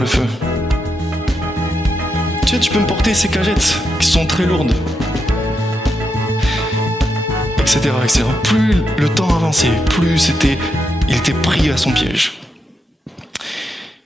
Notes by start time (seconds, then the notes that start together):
Already playing: C#3 A3 E4 G#4 C#5
0.00 A3 E4 G#4 C#5, high conga
0.13 A2, muted clean electric guitar stroke, kick, snare, clap, closed hi-hat, muted conga, shaker
0.27 muted clean electric guitar stroke, closed hi-hat, shaker
0.41 E1 E3 G#3 B3 D#4 E4 F#4 G#4 E5 G#5, open hi-hat, high conga, shaker
0.50 G#4
0.55 muted clean electric guitar stroke, closed hi-hat, low conga, shaker
0.70 B3 E4 G#4 D#5, kick, closed hi-hat, muted conga, low conga, shaker
0.84 E1, muted clean electric guitar stroke, closed hi-hat, shaker
0.98 E2, muted clean electric guitar stroke, open hi-hat, muted conga, shaker
1.12 B3 E4 G#4 D#5, closed hi-hat, shaker
1.27 E1, muted clean electric guitar stroke, kick, snare, clap, closed hi-hat, shaker
1.42 B3 E4 G#4 D#5, closed hi-hat, high conga, shaker
1.56 E2 B3 E4 G#4 D#5, open hi-hat, low conga, shaker
1.70 E2, muted clean electric guitar stroke, closed hi-hat, shaker
1.85 E1, muted clean electric guitar stroke, kick, closed hi-hat, high conga, shaker
1.99 B3 E4 G#4 D#5, closed hi-hat, shaker
2.13 E2 B3 E4 G#4 D#5, open hi-hat, muted conga, shaker
2.28 muted clean electric guitar stroke, closed hi-hat, high conga, shaker
2.42 E2, kick, snare, clap, closed hi-hat, muted conga, shaker
2.56 muted clean electric guitar stroke, closed hi-hat, shaker
2.70 F#1 E3 B3 D#4 E4 G#4 E5, open hi-hat, high conga, shaker
2.85 muted clean electric guitar stroke, closed hi-hat, low conga, shaker
2.99 E1 B3 E4 G#4 D#5, kick, closed hi-hat, low conga, shaker
3.13 E1, muted clean electric guitar stroke, closed hi-hat, shaker
3.28 E2, muted clean electric guitar stroke, open hi-hat, shaker
3.42 B3 E4 G#4 D#5, closed hi-hat, high conga, shaker
3.56 E1, muted clean electric guitar stroke, kick, snare, clap, closed hi-hat, muted conga, shaker
3.71 B3 E4 G#4 D#5, closed hi-hat, high conga, shaker
3.85 E2 B3 E4 G#4 D#5, open hi-hat, low conga, shaker
3.99 E2, muted clean electric guitar stroke, closed hi-hat, shaker
4.14 E1, muted clean electric guitar stroke, kick, closed hi-hat, muted conga, high conga, shaker
4.28 B3 E4 G#4 D#5, closed hi-hat, shaker
4.43 E2 E3 B3 D#4 E4 G#4 A#4 D#5, open hi-hat, muted conga, shaker
4.50 B4
4.57 closed hi-hat, high conga, shaker
4.71 E2, muted clean electric guitar stroke, kick, snare, shaker
4.78 A3 A4
4.85 B3 B4, muted clean electric guitar stroke, snare, shaker
4.92 C#4 C#5
4.98 G#1 B3 D#4 E4 G#4 D#5, snare, high conga, shaker
5.02 E5
5.06 E4 E5
5.12 F#4 F#5, muted clean electric guitar stroke, snare, low conga, shaker
5.20 G#4 G#5
5.27 A1 C#3 A3 E4 G#4 A4 B4 C#5 E5 A5, kick, crash, low conga, shaker
5.37 C#5
5.43 A1, muted clean electric guitar stroke, closed hi-hat, shaker
5.57 A2, muted clean electric guitar stroke, open hi-hat, shaker
5.72 E4 G#4 C#5 E5, closed hi-hat, shaker
5.86 A1, muted clean electric guitar stroke, kick, snare, clap, closed hi-hat, muted conga, shaker
6.00 E4 G#4 C#5 E5, closed hi-hat, high conga, shaker
6.13 A2 E4 G#4 C#5 E5, open hi-hat, low conga, shaker
6.29 A2, muted clean electric guitar stroke, closed hi-hat, shaker
6.43 A1, muted clean electric guitar stroke, kick, closed hi-hat, muted conga, high conga, shaker
6.58 E4 G#4 C#5 E5, closed hi-hat, shaker
6.72 A2 E4 G#4 C#5 E5, open hi-hat, muted conga, shaker
6.86 muted clean electric guitar stroke, closed hi-hat, high conga, shaker
7.00 A2, muted clean electric guitar stroke, kick, snare, clap, closed hi-hat, shaker
7.15 muted clean electric guitar stroke, closed hi-hat, shaker
7.28 G#1 E4 G#4 C#5 F#5, open hi-hat, muted conga, high conga, shaker
7.43 muted clean electric guitar stroke, closed hi-hat, low conga, shaker
7.57 A1 A3 B3 E4 G#4 A4 C#5 E5, kick, closed hi-hat, muted conga, low conga, shaker
7.72 A1, muted clean electric guitar stroke, closed hi-hat, shaker
7.86 A2, muted clean electric guitar stroke, open hi-hat, muted conga, shaker
8.01 E4 G#4 C#5 E5, closed hi-hat, shaker
8.15 A1, muted clean electric guitar stroke, kick, snare, clap, closed hi-hat, muted conga, shaker
8.29 E4 G#4 C#5 E5, closed hi-hat, high conga, shaker
8.43 A2 E4 G#4 C#5 E5, open hi-hat, low conga, shaker
8.58 A2, muted clean electric guitar stroke, closed hi-hat, shaker
8.71 A1, muted clean electric guitar stroke, kick, closed hi-hat, high conga, shaker
8.86 E4 G#4 C#5 E5, closed hi-hat, shaker
9.01 A2 E4 G#4 C#5 E5, open hi-hat, shaker
9.15 muted clean electric guitar stroke, closed hi-hat, high conga, shaker
9.29 A2, muted clean electric guitar stroke, kick, snare, clap, closed hi-hat, shaker
9.44 muted clean electric guitar stroke, closed hi-hat, shaker
9.57 E1 E3 G#3 B3 D#4 G#4 B4 F#5 G#5, open hi-hat, muted conga, high conga, shaker
9.71 muted clean electric guitar stroke, closed hi-hat, low conga, shaker
9.86 D#4 G#4 B4 D#5, kick, closed hi-hat, muted conga, low conga, shaker
10.01 E1, muted clean electric guitar stroke, closed hi-hat, shaker
10.15 E2, muted clean electric guitar stroke, open hi-hat, muted conga, shaker
10.29 D#4 G#4 B4 D#5, closed hi-hat, shaker
10.43 E1, muted clean electric guitar stroke, kick, snare, clap, closed hi-hat, muted conga, shaker
10.58 D#4 G#4 B4 D#5, closed hi-hat, high conga, shaker
10.73 E2 D#4 G#4 B4 D#5, open hi-hat, muted conga, low conga, shaker
10.87 E2, muted clean electric guitar stroke, closed hi-hat, shaker
11.01 E1, muted clean electric guitar stroke, kick, closed hi-hat, high conga, shaker
11.16 D#4 G#4 B4 D#5, closed hi-hat, shaker
11.30 E2 E3 B3 D#4 F#4 G#4 B4 D#5, open hi-hat, muted conga, shaker
11.44 muted clean electric guitar stroke, closed hi-hat, high conga, shaker
11.58 E2, muted clean electric guitar stroke, kick, snare, clap, closed hi-hat, shaker
11.73 muted clean electric guitar stroke, closed hi-hat, shaker
11.87 A1 D#4 G#4 B4 F#5, open hi-hat, high conga, shaker
12.00 closed hi-hat, low conga, shaker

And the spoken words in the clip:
le feu. Tu sais, tu peux me porter ces cagettes qui sont très lourdes. Etc. etc. Plus le temps avançait, plus c'était, il était pris à son piège.